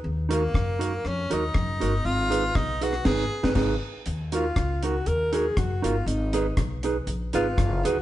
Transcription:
<<
  \new Staff \with { instrumentName = "Clean electric guitar" } { \time 4/4 \key ees \minor \tempo 4 = 120 r8 <ees' ges' bes'>16 r8. <ees' ges' bes'>16 r8. <ees' ges' bes'>16 r8. <ees' ges' bes'>16 r16 | r8 <ees' aes' ces''>16 r8. <ees' aes' ces''>16 r16 <ees' aes' ces''>8 r16 <ees' aes' ces''>16 <ees' aes' ces''>8 r8 | r8 <ees' ges' bes'>16 r8. <ees' ges' bes'>16 r8. <ees' ges' bes'>16 r8. <ees' ges' bes'>16 r16 | r8 <ees' aes' ces''>16 r8. <ees' aes' ces''>16 r8. <ees' aes' ces''>16 r8. <ees' aes' ces''>16 r16 | }
  \new Staff \with { instrumentName = "Alto saxophone" } { \time 4/4 \key ees \minor r1 | r1 | r8 f'4 ges'8 bes'8 aes'8 ges'8 f'8 | ees'4 r4. f'4 ges'8 | }
  \new Staff \with { instrumentName = "Tenor saxophone" } { \time 4/4 \key ees \minor r8 bes4. des'8 ees'4. | f'4 ees'8 ges'8 aes'4 r4 | r1 | r1 | }
  \new Staff \with { instrumentName = "Upright bass" } { \clef bass \time 4/4 \key ees \minor ees,4 ges,4 f,8 ees,8 ges,8 g,,8 | aes,,4 ces,4 aes,,8 r16 aes,,16 aes,,8 r8 | ees,4 des,4 ees,4 ges,8 g,,8 | aes,,4 ces,4 bes,,8 aes,,8 ges,,8 d,8 | }
  \new DrumStaff \with { instrumentName = "Drums" } \drummode { \time 4/4 r8 hh8 <bd ss>8 hh8 ss8 hh8 <bd ss>8 hh8 | r8 hh8 <bd ss>8 hh16 ss16 <cymc bd sn>8. <bd sn>16 <cymc bd sn>4 | hh8 hh8 <hh bd ss>8 hh8 hh8 hh8 <hh bd ss>8 hh8 | hh8 hh8 <hh bd ss>8 hh8 hh8 hh8 <hh bd ss>8 hh8 | }
>>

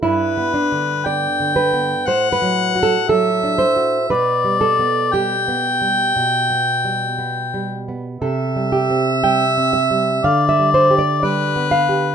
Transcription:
<<
  \new Staff \with { instrumentName = "Harmonica" } { \time 4/4 \key g \major \tempo 4 = 59 b'4 g''4 fis''4 e''4 | d''4 g''2~ g''8 r8 | e''2 d''4 b'4 | }
  \new Staff \with { instrumentName = "Nylon-string guitar" } { \time 4/4 \key g \major << { e'8 d'8 d''8 b'8 c''16 b'8 a'16 a'8 c''8 | b'8 a'8 g'2. | a'8 g'8 g''8 e''8 f''16 e''16 c''16 d''16 d''8 f''8 | } \\ { \tuplet 3/2 { g,8 b8 d8 b8 d8 b8 a,8 fis8 fis'8 fis8 d'8 fis'8 } | \tuplet 3/2 { b,8 g8 b8 g8 b8 g8 b,8 b8 g8 b8 g8 b8 } | \tuplet 3/2 { c8 g8 c'8 g8 c'8 g8 d8 g8 g'8 g8 b8 g'8 } | } >> }
>>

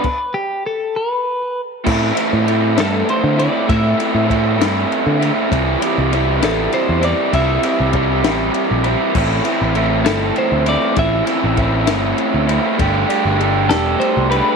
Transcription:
<<
  \new Staff \with { instrumentName = "Clean electric guitar" } { \time 6/8 \key a \minor \tempo 4. = 66 b'8 g'8 a'8 b'4 r8 | r4. a'8 c''8 d''8 | e''2~ e''8 r8 | r4. a'8 c''8 d''8 |
e''2~ e''8 r8 | r4. a'8 c''8 d''8 | e''2~ e''8 r8 | r4. a'8 c''8 b'8 | }
  \new Staff \with { instrumentName = "Overdriven electric guitar" } { \time 6/8 \key a \minor r2. | <a, e a c' e'>8 <a c' e'>8 <e a c' e'>8 <a, e a c' e'>4 <a c' e'>8 | <a, e a c' e'>8 <a c' e'>8 <e a c' e'>8 <a, e a c' e'>4 <a c' e'>8 | <c e g c' e'>8 <g c' e'>8 <e g c' e'>8 <c e g c' e'>4 <g c' e'>8 |
<c e g c' e'>8 <g c' e'>8 <e g c' e'>8 <c e g c' e'>4 <g c' e'>8 | <a, e a c' e'>8 <a c' e'>8 <e a c' e'>8 <a, e a c' e'>4 <a c' e'>8 | <a, e a c' e'>8 <a c' e'>8 <e a c' e'>8 <a, e a c' e'>4 <a c' e'>8 | <g a d' g'>8 <a d' g'>8 <g a d' g'>8 <g a d' g'>4 <a d' g'>8 | }
  \new Staff \with { instrumentName = "Picked electric bass" } { \clef bass \time 6/8 \key a \minor r2. | a,8 r16 a,8. g,8 r16 d8 r16 | a,8 r16 a,8. g,8 r16 d8 r16 | c,8 r16 c,8. a,,8 r16 e,8 r16 |
c,8 r16 c,8. a,,8 r16 bes,,8 r16 | a,,8 r16 a,,8. g,,8 r16 d,8 r16 | a,,8 r16 a,,8. g,,8 r16 d,8 r16 | g,,8 r16 g,,8. e,,8 r16 c,8 r16 | }
  \new DrumStaff \with { instrumentName = "Drums" } \drummode { \time 6/8 <cymc bd>4. r4. | <cymc bd>8 cymr8 cymr8 <cymr sn>8 cymr8 cymr8 | <bd cymr>8 cymr8 <bd cymr>8 <cymr sn>8 cymr8 cymr8 | <bd cymr>8 cymr8 cymr8 <cymr sn>8 cymr8 cymr8 |
<bd cymr>8 cymr8 <bd cymr>8 <cymr sn>8 cymr8 cymr8 | <cymc bd>8 cymr8 cymr8 <cymr sn>8 cymr8 cymr8 | <bd cymr>8 cymr8 <bd cymr>8 <cymr sn>8 cymr8 cymr8 | <bd cymr>8 cymr8 cymr8 <cymr sn>8 cymr8 cymr8 | }
>>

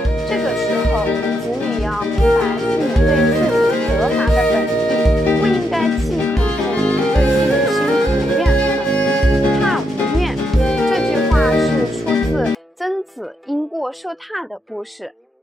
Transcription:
<<
  \new Staff \with { instrumentName = "Ney" } { \time 11/8 \key ees \mixolydian \tempo 4 = 158 ees''1~ ees''8 r4 | bes'8 aes'8 bes'8 c''8 des''4 ees''8 bes'8 c''8 des''8 ees''8 | ees''4 ees''2 r2 r8 | aes'8 g'8 aes'8 bes'8 c''4 des''8 aes'8 bes'8 c''8 des''8 |
des''4 des''2 r2 r8 | c''8 bes'8 c''8 des''8 ees''4 r2 r8 | }
  \new Staff \with { instrumentName = "Violin" } { \time 11/8 \key ees \mixolydian bes'1~ bes'8 r4 | g'8 f'8 g'8 aes'8 bes'4 c''8 g'8 aes'8 bes'8 c''8 | bes'4 bes'2 r2 r8 | f'8 ees'8 f'8 g'8 aes'4 bes'8 f'8 g'8 aes'8 bes'8 |
aes'4 aes'2 r2 r8 | g'8 g'8 g'8 bes'8 bes'4 r2 r8 | }
  \new Staff \with { instrumentName = "Nylon-string guitar" } { \time 11/8 \key ees \mixolydian r8 <g bes ees' g'>8 r8 <g bes ees' g'>8 r8 <g bes ees' g'>8 <g bes ees' g'>8 r8 <g bes ees' g'>8 r8 <g bes ees' g'>8 | r8 <ees g bes ees' g'>8 r8 <ees g bes ees' g'>8 r8 <ees g bes ees' g'>8 <ees g bes ees' g'>8 r8 <ees g bes ees' g'>8 r8 <ees g bes ees' g'>8 | r8 <ees g bes ees' g'>8 r8 <ees g bes ees' g'>8 r8 <ees g bes ees' g'>8 <ees g bes ees' g'>8 r8 <ees g bes ees' g'>8 r8 <ees g bes ees' g'>8 | r8 <f aes des' f' aes'>8 r8 <f aes des' f' aes'>8 r8 <f aes des' f' aes'>8 <f aes des' f' aes'>8 r8 <f aes des' f' aes'>8 r8 <f aes des' f' aes'>8 |
r8 <f aes des' f' aes'>8 r8 <f aes des' f' aes'>8 r8 <f aes des' f' aes'>8 <f aes des' f' aes'>8 r8 <f aes des' f' aes'>8 r8 <f aes des' f' aes'>8 | r8 <ees g bes ees' g'>8 r8 <ees g bes ees' g'>8 r8 <ees g bes ees' g'>8 <ees g bes ees' g'>8 r8 <ees g bes ees' g'>8 r8 <ees g bes ees' g'>8 | }
  \new Staff \with { instrumentName = "Tuba" } { \clef bass \time 11/8 \key ees \mixolydian ees,4 bes,,4 ees,4. bes,,4 ees,8 r8 | ees,4 bes,,4 ees,4. bes,,4 ees,4 | ees,4 bes,,4 ees,4. bes,,4 ees,4 | des,4 aes,,4 des,4. aes,,4 des,4 |
des,4 aes,,4 des,4. aes,,4 des,4 | ees,4 bes,,4 ees,4. bes,,4 ees,4 | }
  \new DrumStaff \with { instrumentName = "Drums" } \drummode { \time 11/8 bd16 sn16 sn16 sn16 sn16 sn16 sn16 sn16 bd16 sn8 sn16 sn16 sn16 sn16 sn16 sn16 sn16 <bd sn>16 sn16 sn16 sn16 | bd16 sn16 sn8 sn16 sn16 sn16 sn16 bd16 sn16 sn16 sn16 sn16 sn16 sn16 sn16 sn16 sn16 <bd sn>16 sn16 sn8 | bd8 sn8 sn16 sn16 sn16 sn16 bd16 sn16 sn16 sn16 sn16 sn16 sn16 sn16 sn16 sn16 <bd sn>16 sn16 sn8 | bd16 sn16 sn8 sn16 sn16 sn16 sn16 bd16 sn16 sn16 sn16 sn16 sn16 sn16 sn16 sn16 sn16 <bd sn>16 sn16 sn8 |
bd16 sn16 sn8 sn8 sn16 sn16 bd16 sn16 sn16 sn16 sn16 sn16 sn16 sn16 sn16 sn16 <bd sn>16 sn16 sn16 sn16 | bd16 sn16 sn8 sn16 sn16 sn16 sn16 bd16 sn16 sn16 sn16 sn16 sn16 sn16 sn16 sn16 sn16 <bd sn>8 sn8 | }
>>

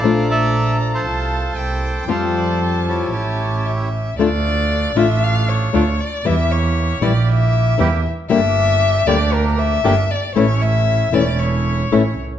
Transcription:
<<
  \new Staff \with { instrumentName = "Violin" } { \time 4/4 \key f \major \tempo 4 = 116 bes''2 a''4 g''4 | a''2 a''4 e''4 | \key d \minor d''4. e''8 f''8 cis''4 d''8 | e''8 cis''4 d''8 e''4. r8 |
e''4. d''8 bes'8 e''4 d''8 | cis''8 e''4 d''8 cis''4. r8 | }
  \new Staff \with { instrumentName = "Bandoneon" } { \time 4/4 \key f \major << { f''8 e''4 d''16 c''2~ c''16 | f''8 d''8 c''8 des''2 r8 | \key d \minor r1 | r1 |
r1 | r1 | } \\ { <a' d''>8 a'4~ a'16 <f' a'>2~ <f' a'>16 | <a' c''>4. <e' g'>2 r8 | r1 | r1 |
r1 | r1 | } >> }
  \new Staff \with { instrumentName = "Bandoneon" } { \time 4/4 \key f \major <a d'>2 <a c' f'>4 <bes c' e'>4 | <a f' g'>2 <a cis' g'>2 | \key d \minor <a d' f'>4. <a d' f'>4. <a d' f'>8 r8 | <bes e' g'>4. <bes e' g'>4. <bes e' g'>8 r8 |
<bes d' g'>4. <bes d' g'>4. <bes d' g'>8 r8 | <a cis' e'>4. <a cis' e'>4. <a cis' e'>8 r8 | }
  \new Staff \with { instrumentName = "Nylon-string guitar" } { \time 4/4 \key f \major <f a d' f'>2 r2 | <f g c' f'>2 r2 | \key d \minor <d a d' f'>8 r4 <d a d' f'>8 r4 <d a d' f'>8 r8 | <e g e'>8 r4 <e g e'>8 r4 <e g e'>8 r8 |
<d g bes d' g'>8 r4 <d g bes d' g'>8 r4 <d g bes d' g'>8 r8 | <e a cis' e'>8 r4 <e a cis' e'>8 r4 <e a cis' e'>8 r8 | }
  \new Staff \with { instrumentName = "Double bass" } { \clef bass \time 4/4 \key f \major bes,,2 c,4 c,4 | f,2 a,,2 | \key d \minor d,4. a,,4. d,8 r8 | e,4. bes,,4. e,8 r8 |
g,,4. d,4. g,,8 r8 | a,,4. e,,4. a,,8 c,8 | }
>>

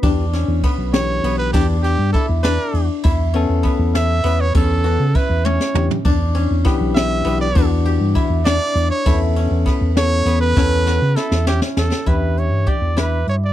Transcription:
<<
  \new Staff \with { instrumentName = "Trumpet" } { \time 5/8 \key e \dorian \tempo 4 = 100 r4. cis''8. b'16 | g'8 g'8 a'8 b'8. r16 | r4. e''8. cis''16 | a'4 b'8 cis''8. r16 |
r4. e''8. d''16~ | d''16 r4 r16 d''8. cis''16~ | cis''16 r4 r16 cis''8. b'16~ | b'4 a'8 g'8 a'8 |
b'8 cis''8 d''8 b'8 cis''16 d''16 | }
  \new Staff \with { instrumentName = "Guzheng" } { \time 5/8 \key e \dorian d'8 cis'8 b4 b8 | d'8 g'8 e'8 d'4 | e'8 cis'8 b4 b8 | cis'8 fis'8 e'8 cis'4 |
d'8 cis'8 b4 b8 | d'8 g'8 e'8 d'4 | e'8 cis'8 b4 b8 | cis'8 fis'8 e'8 cis'4 |
e'4 g'8 e'4 | }
  \new Staff \with { instrumentName = "Tine electric piano" } { \time 5/8 \key e \dorian <e d' g'>8 r4 <e d' g'>4 | <e d' g'>8 r2 | r8 <b cis' a'>4. <b cis' b'>8 | r8 <b cis' a'>8 r4 <e d' g'>8 |
r4 <e d' g'>4 <e d' g'>8 | <e d' fis'>4. r4 | <b cis' a'>4. <b cis' a'>4 | <b cis' a'>8 r2 |
<e d' g'>4. <e d' e'>8 r8 | }
  \new Staff \with { instrumentName = "Fingered electric bass" } { \clef bass \time 5/8 \key e \dorian e,8. e,16 r16 b,,8. b,,8 | e,8. g,16 r16 e,8 r16 e,16 r16 | e,8. e,16 r16 e,8. e,8 | e,8. cis16 r16 e,8 r16 e,16 r16 |
e,8. e,16 r16 b,,8. b,,8 | e,8. g,16 r16 e,8 r16 e,16 r16 | e,8. e,16 r16 e,8. e,8 | e,8. cis16 r16 e,8 r16 e,16 r16 |
e,8. g,16 r16 e,8. g,8 | }
  \new DrumStaff \with { instrumentName = "Drums" } \drummode { \time 5/8 <bd cymr>8 <cymr sn>8 <bd cymr>8 <cymr sn>8 cymr8 | <bd cymr>8 <cymr sn>8 <bd cymr>8 <cymr sn>8 cymr8 | <bd cymr>8 cymr8 <bd cymr>8 <cymr sn>8 cymr8 | <bd cymr>8 cymr8 <bd cymr>8 tommh16 sn16 toml16 tomfh16 |
<bd cymr>8 cymr8 <bd cymr sn>8 <cymr sn>8 cymr8 | <bd cymr>8 cymr8 <bd cymr>8 <cymr sn>8 cymr8 | <bd cymr>8 cymr8 <bd cymr sn>8 <cymr sn>8 cymr8 | <bd sn>8 sn8 sn16 sn16 sn16 sn16 sn16 sn16 |
<hh bd>8 hh8 <hh bd>8 <hh sn>8 hh8 | }
>>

